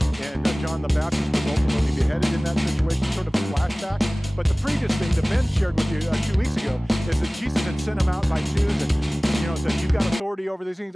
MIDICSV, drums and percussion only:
0, 0, Header, 1, 2, 480
1, 0, Start_track
1, 0, Tempo, 444444
1, 9, Time_signature, 4, 2, 24, 8
1, 11015, End_track
2, 0, Start_track
2, 0, Title_t, "Drums"
2, 10, Note_on_c, 9, 36, 116
2, 11, Note_on_c, 9, 42, 91
2, 118, Note_off_c, 9, 36, 0
2, 119, Note_off_c, 9, 42, 0
2, 134, Note_on_c, 9, 38, 39
2, 242, Note_off_c, 9, 38, 0
2, 243, Note_on_c, 9, 42, 70
2, 351, Note_off_c, 9, 42, 0
2, 487, Note_on_c, 9, 42, 96
2, 489, Note_on_c, 9, 38, 127
2, 595, Note_off_c, 9, 42, 0
2, 597, Note_off_c, 9, 38, 0
2, 725, Note_on_c, 9, 42, 67
2, 833, Note_off_c, 9, 42, 0
2, 967, Note_on_c, 9, 36, 117
2, 969, Note_on_c, 9, 42, 83
2, 1075, Note_off_c, 9, 36, 0
2, 1077, Note_off_c, 9, 42, 0
2, 1093, Note_on_c, 9, 42, 48
2, 1201, Note_off_c, 9, 42, 0
2, 1208, Note_on_c, 9, 42, 74
2, 1211, Note_on_c, 9, 38, 41
2, 1316, Note_off_c, 9, 42, 0
2, 1319, Note_off_c, 9, 38, 0
2, 1443, Note_on_c, 9, 42, 85
2, 1444, Note_on_c, 9, 38, 112
2, 1551, Note_off_c, 9, 42, 0
2, 1552, Note_off_c, 9, 38, 0
2, 1575, Note_on_c, 9, 38, 53
2, 1683, Note_off_c, 9, 38, 0
2, 1684, Note_on_c, 9, 42, 75
2, 1694, Note_on_c, 9, 36, 97
2, 1792, Note_off_c, 9, 42, 0
2, 1802, Note_off_c, 9, 36, 0
2, 1816, Note_on_c, 9, 38, 61
2, 1924, Note_off_c, 9, 38, 0
2, 1927, Note_on_c, 9, 36, 106
2, 1930, Note_on_c, 9, 46, 84
2, 2035, Note_off_c, 9, 36, 0
2, 2038, Note_off_c, 9, 46, 0
2, 2165, Note_on_c, 9, 36, 93
2, 2169, Note_on_c, 9, 42, 72
2, 2273, Note_off_c, 9, 36, 0
2, 2277, Note_off_c, 9, 42, 0
2, 2403, Note_on_c, 9, 42, 89
2, 2412, Note_on_c, 9, 38, 125
2, 2511, Note_off_c, 9, 42, 0
2, 2520, Note_off_c, 9, 38, 0
2, 2653, Note_on_c, 9, 42, 70
2, 2761, Note_off_c, 9, 42, 0
2, 2768, Note_on_c, 9, 38, 58
2, 2876, Note_off_c, 9, 38, 0
2, 2885, Note_on_c, 9, 42, 87
2, 2993, Note_off_c, 9, 42, 0
2, 3013, Note_on_c, 9, 36, 90
2, 3121, Note_off_c, 9, 36, 0
2, 3134, Note_on_c, 9, 42, 69
2, 3242, Note_off_c, 9, 42, 0
2, 3261, Note_on_c, 9, 38, 45
2, 3368, Note_on_c, 9, 42, 82
2, 3369, Note_off_c, 9, 38, 0
2, 3476, Note_off_c, 9, 42, 0
2, 3609, Note_on_c, 9, 38, 107
2, 3611, Note_on_c, 9, 42, 66
2, 3717, Note_off_c, 9, 38, 0
2, 3719, Note_off_c, 9, 42, 0
2, 3730, Note_on_c, 9, 42, 42
2, 3838, Note_off_c, 9, 42, 0
2, 3851, Note_on_c, 9, 36, 109
2, 3852, Note_on_c, 9, 42, 88
2, 3959, Note_off_c, 9, 36, 0
2, 3960, Note_off_c, 9, 42, 0
2, 3983, Note_on_c, 9, 38, 44
2, 4090, Note_on_c, 9, 42, 71
2, 4091, Note_off_c, 9, 38, 0
2, 4198, Note_off_c, 9, 42, 0
2, 4327, Note_on_c, 9, 38, 123
2, 4329, Note_on_c, 9, 42, 81
2, 4435, Note_off_c, 9, 38, 0
2, 4437, Note_off_c, 9, 42, 0
2, 4577, Note_on_c, 9, 42, 72
2, 4685, Note_off_c, 9, 42, 0
2, 4809, Note_on_c, 9, 36, 106
2, 4813, Note_on_c, 9, 42, 90
2, 4917, Note_off_c, 9, 36, 0
2, 4921, Note_off_c, 9, 42, 0
2, 4938, Note_on_c, 9, 42, 47
2, 5045, Note_off_c, 9, 42, 0
2, 5045, Note_on_c, 9, 42, 63
2, 5051, Note_on_c, 9, 38, 44
2, 5153, Note_off_c, 9, 42, 0
2, 5159, Note_off_c, 9, 38, 0
2, 5286, Note_on_c, 9, 38, 106
2, 5289, Note_on_c, 9, 42, 89
2, 5394, Note_off_c, 9, 38, 0
2, 5397, Note_off_c, 9, 42, 0
2, 5414, Note_on_c, 9, 38, 53
2, 5519, Note_on_c, 9, 36, 94
2, 5522, Note_off_c, 9, 38, 0
2, 5534, Note_on_c, 9, 42, 69
2, 5627, Note_off_c, 9, 36, 0
2, 5642, Note_off_c, 9, 42, 0
2, 5652, Note_on_c, 9, 38, 57
2, 5760, Note_off_c, 9, 38, 0
2, 5772, Note_on_c, 9, 36, 119
2, 5779, Note_on_c, 9, 46, 82
2, 5880, Note_off_c, 9, 36, 0
2, 5887, Note_off_c, 9, 46, 0
2, 6008, Note_on_c, 9, 36, 100
2, 6012, Note_on_c, 9, 42, 68
2, 6116, Note_off_c, 9, 36, 0
2, 6120, Note_off_c, 9, 42, 0
2, 6241, Note_on_c, 9, 38, 127
2, 6251, Note_on_c, 9, 42, 86
2, 6349, Note_off_c, 9, 38, 0
2, 6359, Note_off_c, 9, 42, 0
2, 6490, Note_on_c, 9, 42, 75
2, 6598, Note_off_c, 9, 42, 0
2, 6612, Note_on_c, 9, 38, 59
2, 6720, Note_off_c, 9, 38, 0
2, 6726, Note_on_c, 9, 42, 95
2, 6834, Note_off_c, 9, 42, 0
2, 6849, Note_on_c, 9, 36, 91
2, 6957, Note_off_c, 9, 36, 0
2, 6961, Note_on_c, 9, 42, 62
2, 7069, Note_off_c, 9, 42, 0
2, 7089, Note_on_c, 9, 38, 46
2, 7197, Note_off_c, 9, 38, 0
2, 7449, Note_on_c, 9, 38, 127
2, 7450, Note_on_c, 9, 42, 72
2, 7557, Note_off_c, 9, 38, 0
2, 7558, Note_off_c, 9, 42, 0
2, 7578, Note_on_c, 9, 42, 44
2, 7686, Note_off_c, 9, 42, 0
2, 7691, Note_on_c, 9, 36, 111
2, 7695, Note_on_c, 9, 42, 95
2, 7799, Note_off_c, 9, 36, 0
2, 7803, Note_off_c, 9, 42, 0
2, 7805, Note_on_c, 9, 38, 44
2, 7913, Note_off_c, 9, 38, 0
2, 7926, Note_on_c, 9, 42, 67
2, 8034, Note_off_c, 9, 42, 0
2, 8164, Note_on_c, 9, 38, 114
2, 8165, Note_on_c, 9, 42, 90
2, 8272, Note_off_c, 9, 38, 0
2, 8273, Note_off_c, 9, 42, 0
2, 8411, Note_on_c, 9, 42, 67
2, 8519, Note_off_c, 9, 42, 0
2, 8638, Note_on_c, 9, 42, 83
2, 8644, Note_on_c, 9, 36, 114
2, 8746, Note_off_c, 9, 42, 0
2, 8752, Note_off_c, 9, 36, 0
2, 8775, Note_on_c, 9, 42, 45
2, 8883, Note_off_c, 9, 42, 0
2, 8887, Note_on_c, 9, 36, 97
2, 8892, Note_on_c, 9, 42, 76
2, 8995, Note_off_c, 9, 36, 0
2, 9000, Note_off_c, 9, 42, 0
2, 9013, Note_on_c, 9, 38, 37
2, 9121, Note_off_c, 9, 38, 0
2, 9131, Note_on_c, 9, 42, 60
2, 9239, Note_off_c, 9, 42, 0
2, 9256, Note_on_c, 9, 42, 81
2, 9259, Note_on_c, 9, 36, 97
2, 9364, Note_off_c, 9, 42, 0
2, 9367, Note_off_c, 9, 36, 0
2, 9371, Note_on_c, 9, 38, 37
2, 9479, Note_off_c, 9, 38, 0
2, 9498, Note_on_c, 9, 42, 68
2, 9605, Note_off_c, 9, 42, 0
2, 9605, Note_on_c, 9, 42, 85
2, 9614, Note_on_c, 9, 36, 107
2, 9713, Note_off_c, 9, 42, 0
2, 9722, Note_off_c, 9, 36, 0
2, 9730, Note_on_c, 9, 38, 38
2, 9838, Note_off_c, 9, 38, 0
2, 9846, Note_on_c, 9, 42, 59
2, 9954, Note_off_c, 9, 42, 0
2, 9970, Note_on_c, 9, 42, 67
2, 9975, Note_on_c, 9, 38, 97
2, 10026, Note_off_c, 9, 42, 0
2, 10026, Note_on_c, 9, 42, 75
2, 10033, Note_off_c, 9, 38, 0
2, 10033, Note_on_c, 9, 38, 87
2, 10083, Note_off_c, 9, 38, 0
2, 10083, Note_on_c, 9, 38, 116
2, 10092, Note_off_c, 9, 42, 0
2, 10092, Note_on_c, 9, 42, 94
2, 10191, Note_off_c, 9, 38, 0
2, 10200, Note_off_c, 9, 42, 0
2, 10325, Note_on_c, 9, 42, 69
2, 10433, Note_off_c, 9, 42, 0
2, 10456, Note_on_c, 9, 38, 60
2, 10564, Note_off_c, 9, 38, 0
2, 10564, Note_on_c, 9, 42, 83
2, 10672, Note_off_c, 9, 42, 0
2, 10687, Note_on_c, 9, 36, 98
2, 10795, Note_off_c, 9, 36, 0
2, 10799, Note_on_c, 9, 38, 99
2, 10809, Note_on_c, 9, 42, 76
2, 10907, Note_off_c, 9, 38, 0
2, 10917, Note_off_c, 9, 42, 0
2, 10930, Note_on_c, 9, 38, 111
2, 10933, Note_on_c, 9, 42, 83
2, 11015, Note_off_c, 9, 38, 0
2, 11015, Note_off_c, 9, 42, 0
2, 11015, End_track
0, 0, End_of_file